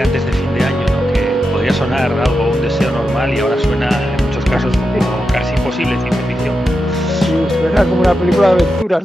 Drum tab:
HH |xxxxxxxx|xxxxxxxx|xxxxxxxx|xxxxxxxo|
SD |--o---o-|--o---o-|--o---o-|--o---o-|
BD |oo-oo---|o----o-o|oo-oo---|o---oo-o|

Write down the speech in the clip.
antes de fin de año, ¿no? Que podría sonar algo, un deseo normal, y ahora suena en muchos casos como casi imposible, ciencia ficción, ¿no? Sí, suena como una película de aventuras,